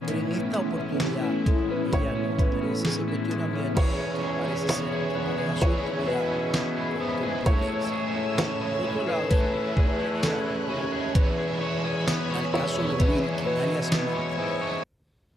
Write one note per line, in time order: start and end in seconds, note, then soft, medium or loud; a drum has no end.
0.00 1.00 E3 medium
0.00 3.73 E3 medium
0.00 0.17 B3 medium
0.00 3.73 B3 medium
0.00 0.30 C#4 medium
0.07 3.73 A2 medium
0.07 1.91 A2 medium
0.07 3.73 C#4 medium
0.07 3.73 E4 medium
0.07 1.22 E4 medium
0.07 closed hi-hat medium
0.31 0.77 C#4 soft
0.54 1.46 G#3 soft
0.54 closed hi-hat soft
0.77 1.69 C#4 soft
1.00 2.84 E3 medium
1.00 snare loud
1.00 closed hi-hat medium
1.23 1.92 E4 medium
1.46 2.38 G#3 medium
1.46 1.70 A4 medium
1.46 kick medium
1.46 closed hi-hat soft
1.69 2.15 C#4 medium
1.69 1.94 B4 medium
1.92 3.86 A2 medium
1.92 3.07 E4 medium
1.92 2.64 C#5 medium
1.92 kick medium
1.92 closed hi-hat medium
2.15 2.61 C#4 medium
2.38 3.30 G#3 soft
2.38 3.81 B4 medium
2.38 kick medium
2.38 closed hi-hat soft
2.61 3.53 C#4 soft
2.61 2.86 A4 medium
2.84 3.76 E3 medium
2.84 3.50 G#4 medium
2.84 snare medium
2.84 closed hi-hat medium
3.08 3.77 E4 medium
3.30 4.69 G#3 soft
3.30 closed hi-hat soft
3.53 3.99 C#4 soft
3.75 5.60 E2 medium
3.75 4.42 E2 medium
3.75 5.61 B2 medium
3.75 5.61 E3 medium
3.75 5.60 E3 medium
3.75 4.22 G#4 medium
3.75 7.42 G#4 medium
3.75 4.68 C#5 medium
3.75 7.42 E5 medium
3.75 7.42 B5 medium
3.75 7.42 C#6 medium
3.75 kick loud
3.75 closed hi-hat medium
3.75 crash loud
3.79 5.62 G#3 medium
3.79 5.63 C#4 medium
3.79 5.65 E4 medium
4.00 4.45 C#4 medium
4.23 4.92 G#4 medium
4.46 5.12 E2 medium
4.46 5.84 C#4 medium
4.69 5.14 B3 medium
4.69 5.41 C#5 medium
4.69 snare loud
4.69 closed hi-hat medium
4.69 tambourine medium
4.92 5.38 G#4 medium
5.15 6.04 E2 loud
5.15 6.53 B3 medium
5.38 5.61 G#4 medium
5.38 5.63 B4 medium
5.60 7.03 E3 medium
5.60 7.46 E3 medium
5.60 7.02 G#3 medium
5.60 7.01 C#4 medium
5.60 6.07 G#4 medium
5.60 6.09 C#5 medium
5.60 kick medium
5.60 closed hi-hat medium
5.65 6.99 E4 medium
5.84 6.30 C#4 medium
6.07 6.96 B2 loud
6.07 6.77 G#4 medium
6.07 7.50 B4 medium
6.31 7.69 C#4 soft
6.53 6.99 B3 medium
6.53 snare loud
6.53 closed hi-hat medium
6.53 tambourine medium
6.77 7.23 G#4 medium
6.99 7.44 G#2 medium
6.99 7.47 G#3 soft
6.99 7.55 B3 medium
6.99 7.47 C#4 soft
6.99 7.46 E4 soft
7.04 7.45 E3 soft
7.23 7.46 G#4 medium
7.44 9.30 A2 medium
7.44 7.86 A2 loud
7.44 9.29 E3 medium
7.44 10.72 G#3 medium
7.44 9.29 A3 medium
7.44 7.92 G#4 medium
7.44 8.37 C#5 loud
7.44 14.84 C#5 medium
7.44 11.12 E5 medium
7.44 14.84 G#5 medium
7.44 9.29 E6 medium
7.44 kick loud
7.44 closed hi-hat medium
7.50 9.32 C#4 medium
7.50 9.34 E4 medium
7.69 8.15 E4 medium
7.92 8.61 G#4 medium
8.15 8.81 A2 loud
8.15 9.53 E4 soft
8.38 8.83 C#4 medium
8.38 9.10 C#5 medium
8.38 snare loud
8.38 closed hi-hat medium
8.38 tambourine medium
8.61 9.07 G#4 medium
8.84 9.73 A2 loud
8.84 10.22 C#4 medium
9.07 9.30 G#4 medium
9.07 9.29 B4 medium
9.29 11.16 E3 medium
9.29 11.24 A3 medium
9.29 10.70 C#4 medium
9.29 9.76 G#4 medium
9.29 10.25 B4 medium
9.29 11.13 F#6 loud
9.29 kick medium
9.29 closed hi-hat medium
9.34 10.68 E4 medium
9.53 9.99 E4 medium
9.77 10.65 E2 loud
9.77 10.92 G#4 medium
9.77 kick medium
10.00 12.53 E4 medium
10.23 10.69 C#4 medium
10.23 10.88 A4 medium
10.23 snare loud
10.23 closed hi-hat medium
10.23 tambourine medium
10.68 11.13 D#2 medium
10.68 12.07 C#4 medium
10.68 11.16 C#4 medium
10.68 11.15 E4 medium
10.73 11.16 G#3 soft
10.92 11.38 G#4 medium
11.13 12.99 E2 medium
11.13 11.81 E2 medium
11.13 13.00 B2 medium
11.13 12.99 E3 medium
11.13 12.98 E3 medium
11.13 12.58 B4 medium
11.13 11.61 C#5 medium
11.13 12.97 B5 medium
11.13 14.84 E6 medium
11.13 kick loud
11.13 closed hi-hat medium
11.17 13.00 G#3 medium
11.17 13.01 C#4 medium
11.17 13.03 E4 medium
11.38 11.84 G#4 medium
11.61 12.30 C#5 medium
11.84 12.25 E2 loud
11.84 13.22 G#4 medium
12.07 13.90 B3 medium
12.07 snare loud
12.07 closed hi-hat medium
12.07 tambourine medium
12.30 12.76 C#5 medium
12.53 13.42 E2 loud
12.53 14.38 E4 medium
12.53 13.01 C#5 medium
12.76 12.99 C#5 medium
12.98 14.41 E3 medium
12.98 14.84 E3 medium
12.98 14.40 G#3 medium
12.98 14.38 C#4 medium
12.98 13.44 B4 medium
12.98 13.45 C#5 medium
12.98 14.82 C#6 medium
12.98 kick medium
12.98 closed hi-hat medium
13.03 14.37 E4 medium
13.22 13.68 G#4 medium
13.46 14.34 B2 loud
13.46 14.84 B4 loud
13.46 14.14 C#5 medium
13.69 14.84 G#4 medium
13.92 14.84 B3 medium
13.92 snare loud
13.92 closed hi-hat medium
13.92 tambourine medium
14.15 14.61 C#5 medium
14.37 14.82 G#2 medium
14.37 14.84 G#3 soft
14.37 14.84 C#4 medium
14.37 14.84 E4 medium
14.41 14.83 E3 soft
14.61 14.84 C#5 medium